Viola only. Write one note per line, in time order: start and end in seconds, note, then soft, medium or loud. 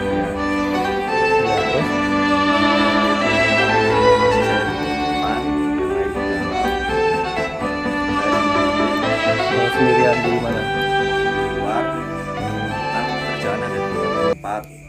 0.00 0.12 B3 soft
0.11 0.25 D4 soft
0.24 0.36 B3 medium
0.36 1.05 B3 medium
1.09 1.76 C4 medium
1.80 2.46 B3 medium
2.51 3.17 E4 medium
3.20 3.89 C4 medium
3.93 4.63 C#4 medium
4.67 5.32 D4 medium
5.40 5.80 D4 medium
5.78 5.91 F#4 medium
5.90 6.15 G4 medium
6.16 6.24 B3 medium
6.40 6.48 B3 soft
6.64 6.72 B3 medium
6.88 6.96 C4 medium
7.13 7.21 C4 medium
7.37 7.45 C4 medium
7.61 7.69 B3 medium
7.85 7.93 B3 medium
8.08 8.16 B3 medium
8.32 8.40 E4 medium
8.55 8.63 E4 medium
8.79 8.87 E4 medium
9.02 9.10 C4 medium
9.26 9.34 C4 medium
9.50 9.58 C4 medium
9.74 9.82 C4 medium
9.99 10.07 C4 medium
10.23 10.31 C4 soft
10.49 10.57 B3 medium
10.74 10.82 B3 soft
10.99 11.07 B3 soft
11.24 11.59 B3 medium
11.63 11.74 D4 soft
11.74 11.99 E4 soft
11.99 12.68 B3 medium
12.72 13.40 C4 soft
13.43 14.11 B3 medium
14.14 14.33 E4 medium